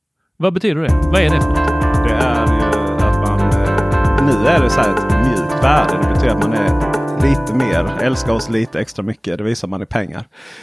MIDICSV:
0, 0, Header, 1, 4, 480
1, 0, Start_track
1, 0, Tempo, 526316
1, 810, Time_signature, 4, 2, 24, 8
1, 9368, End_track
2, 0, Start_track
2, 0, Title_t, "Tine electric piano"
2, 0, Program_c, 0, 4
2, 800, Note_on_c, 0, 50, 78
2, 807, Note_on_c, 0, 62, 74
2, 814, Note_on_c, 0, 64, 73
2, 821, Note_on_c, 0, 65, 75
2, 828, Note_on_c, 0, 72, 91
2, 1004, Control_c, 0, 64, 127
2, 1095, Note_off_c, 0, 50, 0
2, 1098, Note_off_c, 0, 62, 0
2, 1102, Note_off_c, 0, 64, 0
2, 1105, Note_off_c, 0, 65, 0
2, 1109, Note_off_c, 0, 72, 0
2, 1165, Note_on_c, 0, 50, 83
2, 1171, Note_on_c, 0, 62, 76
2, 1179, Note_on_c, 0, 64, 77
2, 1186, Note_on_c, 0, 65, 73
2, 1192, Note_on_c, 0, 72, 90
2, 1360, Note_off_c, 0, 50, 0
2, 1363, Note_off_c, 0, 62, 0
2, 1367, Note_off_c, 0, 64, 0
2, 1370, Note_off_c, 0, 65, 0
2, 1373, Note_off_c, 0, 72, 0
2, 1404, Note_on_c, 0, 50, 86
2, 1411, Note_on_c, 0, 62, 79
2, 1418, Note_on_c, 0, 64, 80
2, 1425, Note_on_c, 0, 65, 82
2, 1431, Note_on_c, 0, 72, 99
2, 1599, Note_off_c, 0, 50, 0
2, 1603, Note_off_c, 0, 62, 0
2, 1606, Note_off_c, 0, 64, 0
2, 1610, Note_off_c, 0, 65, 0
2, 1613, Note_off_c, 0, 72, 0
2, 1644, Note_on_c, 0, 50, 86
2, 1651, Note_on_c, 0, 62, 77
2, 1658, Note_on_c, 0, 64, 77
2, 1664, Note_on_c, 0, 65, 78
2, 1671, Note_on_c, 0, 74, 94
2, 2029, Note_off_c, 0, 50, 0
2, 2033, Note_off_c, 0, 62, 0
2, 2036, Note_off_c, 0, 64, 0
2, 2039, Note_off_c, 0, 65, 0
2, 2043, Note_off_c, 0, 74, 0
2, 2125, Note_on_c, 0, 50, 83
2, 2131, Note_on_c, 0, 62, 78
2, 2138, Note_on_c, 0, 64, 80
2, 2145, Note_on_c, 0, 65, 77
2, 2152, Note_on_c, 0, 72, 92
2, 2319, Note_off_c, 0, 50, 0
2, 2323, Note_off_c, 0, 62, 0
2, 2326, Note_off_c, 0, 64, 0
2, 2330, Note_off_c, 0, 65, 0
2, 2333, Note_off_c, 0, 72, 0
2, 2364, Note_on_c, 0, 50, 82
2, 2371, Note_on_c, 0, 62, 75
2, 2378, Note_on_c, 0, 64, 74
2, 2384, Note_on_c, 0, 65, 74
2, 2392, Note_on_c, 0, 74, 88
2, 2655, Note_off_c, 0, 50, 0
2, 2659, Note_off_c, 0, 62, 0
2, 2662, Note_off_c, 0, 64, 0
2, 2665, Note_off_c, 0, 65, 0
2, 2669, Note_off_c, 0, 74, 0
2, 2720, Note_on_c, 0, 55, 81
2, 2727, Note_on_c, 0, 62, 73
2, 2734, Note_on_c, 0, 65, 80
2, 2740, Control_c, 0, 64, 0
2, 2740, Note_on_c, 0, 69, 75
2, 2747, Note_on_c, 0, 72, 90
2, 2885, Control_c, 0, 64, 127
2, 3015, Note_off_c, 0, 55, 0
2, 3018, Note_off_c, 0, 62, 0
2, 3022, Note_off_c, 0, 65, 0
2, 3025, Note_off_c, 0, 69, 0
2, 3028, Note_off_c, 0, 72, 0
2, 3084, Note_on_c, 0, 55, 86
2, 3091, Note_on_c, 0, 62, 78
2, 3098, Note_on_c, 0, 65, 77
2, 3105, Note_on_c, 0, 69, 76
2, 3111, Note_on_c, 0, 71, 88
2, 3279, Note_off_c, 0, 55, 0
2, 3282, Note_off_c, 0, 62, 0
2, 3286, Note_off_c, 0, 65, 0
2, 3289, Note_off_c, 0, 69, 0
2, 3293, Note_off_c, 0, 71, 0
2, 3325, Note_on_c, 0, 55, 88
2, 3332, Note_on_c, 0, 62, 80
2, 3338, Note_on_c, 0, 65, 78
2, 3345, Note_on_c, 0, 69, 82
2, 3352, Note_on_c, 0, 72, 97
2, 3519, Note_off_c, 0, 55, 0
2, 3523, Note_off_c, 0, 62, 0
2, 3526, Note_off_c, 0, 65, 0
2, 3530, Note_off_c, 0, 69, 0
2, 3533, Note_off_c, 0, 72, 0
2, 3564, Note_on_c, 0, 55, 85
2, 3571, Note_on_c, 0, 62, 81
2, 3578, Note_on_c, 0, 65, 80
2, 3585, Note_on_c, 0, 69, 81
2, 3592, Note_on_c, 0, 72, 96
2, 3949, Note_off_c, 0, 55, 0
2, 3953, Note_off_c, 0, 62, 0
2, 3956, Note_off_c, 0, 65, 0
2, 3960, Note_off_c, 0, 69, 0
2, 3963, Note_off_c, 0, 72, 0
2, 4045, Note_on_c, 0, 55, 82
2, 4051, Note_on_c, 0, 62, 74
2, 4058, Note_on_c, 0, 65, 80
2, 4065, Note_on_c, 0, 69, 75
2, 4072, Note_on_c, 0, 72, 96
2, 4240, Note_off_c, 0, 55, 0
2, 4243, Note_off_c, 0, 62, 0
2, 4246, Note_off_c, 0, 65, 0
2, 4250, Note_off_c, 0, 69, 0
2, 4253, Note_off_c, 0, 72, 0
2, 4283, Note_on_c, 0, 55, 82
2, 4290, Note_on_c, 0, 62, 76
2, 4297, Note_on_c, 0, 65, 78
2, 4304, Note_on_c, 0, 69, 77
2, 4311, Note_on_c, 0, 72, 94
2, 4575, Note_off_c, 0, 55, 0
2, 4578, Note_off_c, 0, 62, 0
2, 4582, Note_off_c, 0, 65, 0
2, 4585, Note_off_c, 0, 69, 0
2, 4589, Note_off_c, 0, 72, 0
2, 4640, Note_on_c, 0, 50, 82
2, 4647, Note_on_c, 0, 62, 75
2, 4654, Note_on_c, 0, 64, 78
2, 4660, Control_c, 0, 64, 0
2, 4661, Note_on_c, 0, 65, 76
2, 4668, Note_on_c, 0, 72, 93
2, 4809, Control_c, 0, 64, 127
2, 4935, Note_off_c, 0, 50, 0
2, 4938, Note_off_c, 0, 62, 0
2, 4942, Note_off_c, 0, 64, 0
2, 4945, Note_off_c, 0, 65, 0
2, 4949, Note_off_c, 0, 72, 0
2, 5005, Note_on_c, 0, 50, 86
2, 5012, Note_on_c, 0, 62, 74
2, 5018, Note_on_c, 0, 64, 80
2, 5025, Note_on_c, 0, 65, 75
2, 5032, Note_on_c, 0, 74, 93
2, 5200, Note_off_c, 0, 50, 0
2, 5203, Note_off_c, 0, 62, 0
2, 5206, Note_off_c, 0, 64, 0
2, 5210, Note_off_c, 0, 65, 0
2, 5213, Note_off_c, 0, 74, 0
2, 5245, Note_on_c, 0, 50, 89
2, 5252, Note_on_c, 0, 62, 83
2, 5259, Note_on_c, 0, 64, 81
2, 5266, Note_on_c, 0, 65, 78
2, 5272, Note_on_c, 0, 72, 96
2, 5440, Note_off_c, 0, 50, 0
2, 5443, Note_off_c, 0, 62, 0
2, 5447, Note_off_c, 0, 64, 0
2, 5450, Note_off_c, 0, 65, 0
2, 5453, Note_off_c, 0, 72, 0
2, 5485, Note_on_c, 0, 50, 86
2, 5492, Note_on_c, 0, 62, 80
2, 5499, Note_on_c, 0, 64, 82
2, 5506, Note_on_c, 0, 65, 83
2, 5513, Note_on_c, 0, 71, 96
2, 5870, Note_off_c, 0, 50, 0
2, 5873, Note_off_c, 0, 62, 0
2, 5877, Note_off_c, 0, 64, 0
2, 5880, Note_off_c, 0, 65, 0
2, 5884, Note_off_c, 0, 71, 0
2, 5965, Note_on_c, 0, 50, 83
2, 5972, Note_on_c, 0, 62, 78
2, 5979, Note_on_c, 0, 64, 76
2, 5986, Note_on_c, 0, 65, 79
2, 5993, Note_on_c, 0, 71, 95
2, 6160, Note_off_c, 0, 50, 0
2, 6163, Note_off_c, 0, 62, 0
2, 6167, Note_off_c, 0, 64, 0
2, 6170, Note_off_c, 0, 65, 0
2, 6174, Note_off_c, 0, 71, 0
2, 6205, Note_on_c, 0, 50, 87
2, 6212, Note_on_c, 0, 62, 75
2, 6219, Note_on_c, 0, 64, 76
2, 6226, Note_on_c, 0, 65, 81
2, 6233, Note_on_c, 0, 67, 94
2, 6496, Note_off_c, 0, 50, 0
2, 6499, Note_off_c, 0, 62, 0
2, 6503, Note_off_c, 0, 64, 0
2, 6506, Note_off_c, 0, 65, 0
2, 6510, Note_off_c, 0, 67, 0
2, 6560, Note_on_c, 0, 48, 80
2, 6567, Note_on_c, 0, 60, 76
2, 6574, Note_on_c, 0, 62, 76
2, 6581, Note_on_c, 0, 64, 75
2, 6582, Control_c, 0, 64, 0
2, 6588, Note_on_c, 0, 71, 92
2, 6764, Control_c, 0, 64, 127
2, 6855, Note_off_c, 0, 48, 0
2, 6858, Note_off_c, 0, 60, 0
2, 6862, Note_off_c, 0, 62, 0
2, 6865, Note_off_c, 0, 64, 0
2, 6869, Note_off_c, 0, 71, 0
2, 6925, Note_on_c, 0, 48, 86
2, 6932, Note_on_c, 0, 60, 77
2, 6939, Note_on_c, 0, 62, 79
2, 6946, Note_on_c, 0, 64, 76
2, 6953, Note_on_c, 0, 71, 92
2, 7120, Note_off_c, 0, 48, 0
2, 7123, Note_off_c, 0, 60, 0
2, 7127, Note_off_c, 0, 62, 0
2, 7130, Note_off_c, 0, 64, 0
2, 7134, Note_off_c, 0, 71, 0
2, 7165, Note_on_c, 0, 48, 86
2, 7172, Note_on_c, 0, 60, 81
2, 7179, Note_on_c, 0, 62, 80
2, 7186, Note_on_c, 0, 64, 80
2, 7193, Note_on_c, 0, 71, 99
2, 7360, Note_off_c, 0, 48, 0
2, 7363, Note_off_c, 0, 60, 0
2, 7367, Note_off_c, 0, 62, 0
2, 7370, Note_off_c, 0, 64, 0
2, 7374, Note_off_c, 0, 71, 0
2, 7406, Note_on_c, 0, 48, 86
2, 7413, Note_on_c, 0, 60, 81
2, 7420, Note_on_c, 0, 62, 80
2, 7427, Note_on_c, 0, 64, 80
2, 7433, Note_on_c, 0, 72, 99
2, 7790, Note_off_c, 0, 48, 0
2, 7794, Note_off_c, 0, 60, 0
2, 7797, Note_off_c, 0, 62, 0
2, 7801, Note_off_c, 0, 64, 0
2, 7804, Note_off_c, 0, 72, 0
2, 7885, Note_on_c, 0, 48, 85
2, 7892, Note_on_c, 0, 60, 79
2, 7899, Note_on_c, 0, 62, 77
2, 7906, Note_on_c, 0, 64, 79
2, 7913, Note_on_c, 0, 74, 96
2, 8080, Note_off_c, 0, 48, 0
2, 8083, Note_off_c, 0, 60, 0
2, 8087, Note_off_c, 0, 62, 0
2, 8090, Note_off_c, 0, 64, 0
2, 8094, Note_off_c, 0, 74, 0
2, 8125, Note_on_c, 0, 48, 85
2, 8132, Note_on_c, 0, 60, 78
2, 8139, Note_on_c, 0, 62, 79
2, 8146, Note_on_c, 0, 64, 78
2, 8153, Note_on_c, 0, 71, 92
2, 8416, Note_off_c, 0, 48, 0
2, 8419, Note_off_c, 0, 60, 0
2, 8423, Note_off_c, 0, 62, 0
2, 8426, Note_off_c, 0, 64, 0
2, 8430, Note_off_c, 0, 71, 0
2, 8503, Control_c, 0, 64, 0
2, 9368, End_track
3, 0, Start_track
3, 0, Title_t, "Fingered electric bass"
3, 0, Program_c, 1, 33
3, 809, Note_on_c, 1, 38, 78
3, 2693, Note_off_c, 1, 38, 0
3, 2729, Note_on_c, 1, 31, 83
3, 4613, Note_off_c, 1, 31, 0
3, 9368, End_track
4, 0, Start_track
4, 0, Title_t, "Drums"
4, 808, Note_on_c, 9, 64, 69
4, 809, Note_on_c, 9, 36, 110
4, 810, Note_on_c, 9, 82, 83
4, 900, Note_off_c, 9, 64, 0
4, 901, Note_off_c, 9, 36, 0
4, 901, Note_off_c, 9, 82, 0
4, 934, Note_on_c, 9, 63, 74
4, 937, Note_on_c, 9, 82, 54
4, 1025, Note_off_c, 9, 63, 0
4, 1028, Note_off_c, 9, 82, 0
4, 1052, Note_on_c, 9, 82, 91
4, 1143, Note_off_c, 9, 82, 0
4, 1172, Note_on_c, 9, 82, 54
4, 1176, Note_on_c, 9, 63, 59
4, 1263, Note_off_c, 9, 82, 0
4, 1267, Note_off_c, 9, 63, 0
4, 1285, Note_on_c, 9, 64, 80
4, 1288, Note_on_c, 9, 36, 90
4, 1290, Note_on_c, 9, 82, 87
4, 1376, Note_off_c, 9, 64, 0
4, 1380, Note_off_c, 9, 36, 0
4, 1382, Note_off_c, 9, 82, 0
4, 1418, Note_on_c, 9, 82, 51
4, 1419, Note_on_c, 9, 63, 76
4, 1509, Note_off_c, 9, 82, 0
4, 1510, Note_off_c, 9, 63, 0
4, 1529, Note_on_c, 9, 37, 90
4, 1529, Note_on_c, 9, 82, 84
4, 1530, Note_on_c, 9, 63, 65
4, 1620, Note_off_c, 9, 82, 0
4, 1621, Note_off_c, 9, 37, 0
4, 1621, Note_off_c, 9, 63, 0
4, 1654, Note_on_c, 9, 82, 53
4, 1657, Note_on_c, 9, 36, 96
4, 1745, Note_off_c, 9, 82, 0
4, 1748, Note_off_c, 9, 36, 0
4, 1768, Note_on_c, 9, 64, 76
4, 1771, Note_on_c, 9, 36, 108
4, 1774, Note_on_c, 9, 82, 65
4, 1859, Note_off_c, 9, 64, 0
4, 1862, Note_off_c, 9, 36, 0
4, 1865, Note_off_c, 9, 82, 0
4, 1898, Note_on_c, 9, 82, 52
4, 1989, Note_off_c, 9, 82, 0
4, 2010, Note_on_c, 9, 37, 91
4, 2014, Note_on_c, 9, 82, 91
4, 2016, Note_on_c, 9, 63, 69
4, 2102, Note_off_c, 9, 37, 0
4, 2105, Note_off_c, 9, 82, 0
4, 2107, Note_off_c, 9, 63, 0
4, 2139, Note_on_c, 9, 82, 52
4, 2230, Note_off_c, 9, 82, 0
4, 2247, Note_on_c, 9, 64, 71
4, 2250, Note_on_c, 9, 36, 90
4, 2250, Note_on_c, 9, 82, 62
4, 2338, Note_off_c, 9, 64, 0
4, 2341, Note_off_c, 9, 36, 0
4, 2341, Note_off_c, 9, 82, 0
4, 2369, Note_on_c, 9, 82, 49
4, 2374, Note_on_c, 9, 63, 70
4, 2460, Note_off_c, 9, 82, 0
4, 2465, Note_off_c, 9, 63, 0
4, 2485, Note_on_c, 9, 82, 85
4, 2488, Note_on_c, 9, 37, 90
4, 2576, Note_off_c, 9, 82, 0
4, 2579, Note_off_c, 9, 37, 0
4, 2614, Note_on_c, 9, 82, 52
4, 2705, Note_off_c, 9, 82, 0
4, 2729, Note_on_c, 9, 36, 110
4, 2729, Note_on_c, 9, 64, 67
4, 2729, Note_on_c, 9, 82, 82
4, 2820, Note_off_c, 9, 36, 0
4, 2820, Note_off_c, 9, 64, 0
4, 2821, Note_off_c, 9, 82, 0
4, 2854, Note_on_c, 9, 63, 74
4, 2855, Note_on_c, 9, 82, 55
4, 2946, Note_off_c, 9, 63, 0
4, 2946, Note_off_c, 9, 82, 0
4, 2970, Note_on_c, 9, 82, 94
4, 3061, Note_off_c, 9, 82, 0
4, 3090, Note_on_c, 9, 82, 54
4, 3096, Note_on_c, 9, 63, 57
4, 3182, Note_off_c, 9, 82, 0
4, 3187, Note_off_c, 9, 63, 0
4, 3205, Note_on_c, 9, 64, 83
4, 3208, Note_on_c, 9, 36, 85
4, 3208, Note_on_c, 9, 82, 91
4, 3296, Note_off_c, 9, 64, 0
4, 3299, Note_off_c, 9, 36, 0
4, 3299, Note_off_c, 9, 82, 0
4, 3337, Note_on_c, 9, 82, 49
4, 3339, Note_on_c, 9, 63, 76
4, 3428, Note_off_c, 9, 82, 0
4, 3430, Note_off_c, 9, 63, 0
4, 3448, Note_on_c, 9, 82, 83
4, 3449, Note_on_c, 9, 37, 90
4, 3450, Note_on_c, 9, 63, 66
4, 3539, Note_off_c, 9, 82, 0
4, 3540, Note_off_c, 9, 37, 0
4, 3541, Note_off_c, 9, 63, 0
4, 3573, Note_on_c, 9, 82, 51
4, 3576, Note_on_c, 9, 36, 96
4, 3664, Note_off_c, 9, 82, 0
4, 3668, Note_off_c, 9, 36, 0
4, 3688, Note_on_c, 9, 64, 76
4, 3691, Note_on_c, 9, 36, 107
4, 3693, Note_on_c, 9, 82, 64
4, 3779, Note_off_c, 9, 64, 0
4, 3782, Note_off_c, 9, 36, 0
4, 3784, Note_off_c, 9, 82, 0
4, 3814, Note_on_c, 9, 37, 99
4, 3818, Note_on_c, 9, 82, 49
4, 3905, Note_off_c, 9, 37, 0
4, 3909, Note_off_c, 9, 82, 0
4, 3934, Note_on_c, 9, 82, 93
4, 3936, Note_on_c, 9, 63, 73
4, 4025, Note_off_c, 9, 82, 0
4, 4028, Note_off_c, 9, 63, 0
4, 4058, Note_on_c, 9, 82, 51
4, 4150, Note_off_c, 9, 82, 0
4, 4167, Note_on_c, 9, 64, 71
4, 4169, Note_on_c, 9, 36, 95
4, 4169, Note_on_c, 9, 82, 64
4, 4258, Note_off_c, 9, 64, 0
4, 4260, Note_off_c, 9, 82, 0
4, 4261, Note_off_c, 9, 36, 0
4, 4289, Note_on_c, 9, 82, 54
4, 4295, Note_on_c, 9, 63, 72
4, 4381, Note_off_c, 9, 82, 0
4, 4386, Note_off_c, 9, 63, 0
4, 4405, Note_on_c, 9, 82, 87
4, 4496, Note_off_c, 9, 82, 0
4, 4533, Note_on_c, 9, 37, 93
4, 4534, Note_on_c, 9, 82, 54
4, 4624, Note_off_c, 9, 37, 0
4, 4625, Note_off_c, 9, 82, 0
4, 4648, Note_on_c, 9, 64, 71
4, 4649, Note_on_c, 9, 36, 117
4, 4650, Note_on_c, 9, 82, 85
4, 4740, Note_off_c, 9, 64, 0
4, 4741, Note_off_c, 9, 36, 0
4, 4742, Note_off_c, 9, 82, 0
4, 4774, Note_on_c, 9, 63, 76
4, 4777, Note_on_c, 9, 82, 55
4, 4865, Note_off_c, 9, 63, 0
4, 4868, Note_off_c, 9, 82, 0
4, 4891, Note_on_c, 9, 82, 94
4, 4983, Note_off_c, 9, 82, 0
4, 5012, Note_on_c, 9, 82, 58
4, 5016, Note_on_c, 9, 63, 56
4, 5103, Note_off_c, 9, 82, 0
4, 5107, Note_off_c, 9, 63, 0
4, 5125, Note_on_c, 9, 64, 84
4, 5128, Note_on_c, 9, 36, 87
4, 5130, Note_on_c, 9, 82, 84
4, 5216, Note_off_c, 9, 64, 0
4, 5220, Note_off_c, 9, 36, 0
4, 5221, Note_off_c, 9, 82, 0
4, 5257, Note_on_c, 9, 82, 51
4, 5259, Note_on_c, 9, 63, 75
4, 5349, Note_off_c, 9, 82, 0
4, 5350, Note_off_c, 9, 63, 0
4, 5369, Note_on_c, 9, 37, 87
4, 5369, Note_on_c, 9, 82, 85
4, 5370, Note_on_c, 9, 63, 65
4, 5460, Note_off_c, 9, 82, 0
4, 5461, Note_off_c, 9, 37, 0
4, 5461, Note_off_c, 9, 63, 0
4, 5493, Note_on_c, 9, 82, 52
4, 5497, Note_on_c, 9, 36, 100
4, 5585, Note_off_c, 9, 82, 0
4, 5588, Note_off_c, 9, 36, 0
4, 5608, Note_on_c, 9, 64, 80
4, 5611, Note_on_c, 9, 36, 109
4, 5614, Note_on_c, 9, 82, 64
4, 5699, Note_off_c, 9, 64, 0
4, 5703, Note_off_c, 9, 36, 0
4, 5705, Note_off_c, 9, 82, 0
4, 5738, Note_on_c, 9, 82, 51
4, 5829, Note_off_c, 9, 82, 0
4, 5851, Note_on_c, 9, 37, 93
4, 5854, Note_on_c, 9, 82, 94
4, 5856, Note_on_c, 9, 63, 74
4, 5942, Note_off_c, 9, 37, 0
4, 5945, Note_off_c, 9, 82, 0
4, 5947, Note_off_c, 9, 63, 0
4, 5979, Note_on_c, 9, 82, 52
4, 6070, Note_off_c, 9, 82, 0
4, 6087, Note_on_c, 9, 64, 70
4, 6090, Note_on_c, 9, 36, 93
4, 6090, Note_on_c, 9, 82, 61
4, 6178, Note_off_c, 9, 64, 0
4, 6181, Note_off_c, 9, 36, 0
4, 6181, Note_off_c, 9, 82, 0
4, 6209, Note_on_c, 9, 82, 50
4, 6213, Note_on_c, 9, 63, 73
4, 6301, Note_off_c, 9, 82, 0
4, 6305, Note_off_c, 9, 63, 0
4, 6325, Note_on_c, 9, 82, 86
4, 6328, Note_on_c, 9, 37, 90
4, 6416, Note_off_c, 9, 82, 0
4, 6419, Note_off_c, 9, 37, 0
4, 6454, Note_on_c, 9, 82, 51
4, 6545, Note_off_c, 9, 82, 0
4, 6568, Note_on_c, 9, 64, 72
4, 6569, Note_on_c, 9, 36, 113
4, 6569, Note_on_c, 9, 82, 86
4, 6659, Note_off_c, 9, 64, 0
4, 6660, Note_off_c, 9, 36, 0
4, 6661, Note_off_c, 9, 82, 0
4, 6693, Note_on_c, 9, 63, 75
4, 6696, Note_on_c, 9, 82, 57
4, 6785, Note_off_c, 9, 63, 0
4, 6787, Note_off_c, 9, 82, 0
4, 6810, Note_on_c, 9, 82, 96
4, 6902, Note_off_c, 9, 82, 0
4, 6931, Note_on_c, 9, 82, 57
4, 6932, Note_on_c, 9, 37, 91
4, 6935, Note_on_c, 9, 63, 58
4, 7022, Note_off_c, 9, 82, 0
4, 7023, Note_off_c, 9, 37, 0
4, 7026, Note_off_c, 9, 63, 0
4, 7044, Note_on_c, 9, 64, 81
4, 7048, Note_on_c, 9, 36, 91
4, 7049, Note_on_c, 9, 82, 89
4, 7135, Note_off_c, 9, 64, 0
4, 7139, Note_off_c, 9, 36, 0
4, 7140, Note_off_c, 9, 82, 0
4, 7177, Note_on_c, 9, 82, 51
4, 7178, Note_on_c, 9, 63, 74
4, 7268, Note_off_c, 9, 82, 0
4, 7269, Note_off_c, 9, 63, 0
4, 7288, Note_on_c, 9, 82, 80
4, 7289, Note_on_c, 9, 37, 86
4, 7289, Note_on_c, 9, 63, 66
4, 7379, Note_off_c, 9, 82, 0
4, 7380, Note_off_c, 9, 37, 0
4, 7380, Note_off_c, 9, 63, 0
4, 7412, Note_on_c, 9, 82, 52
4, 7416, Note_on_c, 9, 36, 99
4, 7504, Note_off_c, 9, 82, 0
4, 7507, Note_off_c, 9, 36, 0
4, 7527, Note_on_c, 9, 64, 74
4, 7531, Note_on_c, 9, 36, 102
4, 7532, Note_on_c, 9, 82, 69
4, 7619, Note_off_c, 9, 64, 0
4, 7622, Note_off_c, 9, 36, 0
4, 7624, Note_off_c, 9, 82, 0
4, 7653, Note_on_c, 9, 37, 101
4, 7657, Note_on_c, 9, 82, 48
4, 7744, Note_off_c, 9, 37, 0
4, 7748, Note_off_c, 9, 82, 0
4, 7773, Note_on_c, 9, 82, 94
4, 7775, Note_on_c, 9, 63, 73
4, 7864, Note_off_c, 9, 82, 0
4, 7867, Note_off_c, 9, 63, 0
4, 7899, Note_on_c, 9, 82, 51
4, 7990, Note_off_c, 9, 82, 0
4, 8007, Note_on_c, 9, 64, 70
4, 8010, Note_on_c, 9, 36, 96
4, 8010, Note_on_c, 9, 82, 64
4, 8098, Note_off_c, 9, 64, 0
4, 8101, Note_off_c, 9, 36, 0
4, 8101, Note_off_c, 9, 82, 0
4, 8129, Note_on_c, 9, 82, 52
4, 8134, Note_on_c, 9, 63, 73
4, 8221, Note_off_c, 9, 82, 0
4, 8225, Note_off_c, 9, 63, 0
4, 8245, Note_on_c, 9, 82, 91
4, 8336, Note_off_c, 9, 82, 0
4, 8372, Note_on_c, 9, 37, 92
4, 8373, Note_on_c, 9, 82, 52
4, 8463, Note_off_c, 9, 37, 0
4, 8464, Note_off_c, 9, 82, 0
4, 9368, End_track
0, 0, End_of_file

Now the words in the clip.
Vad betyder det? Vad är det för något? Det är ju att man eh, nu är det så här ett mjukt värde. Det betyder att man är lite mer, älskar oss lite extra mycket. Det visar man i pengar.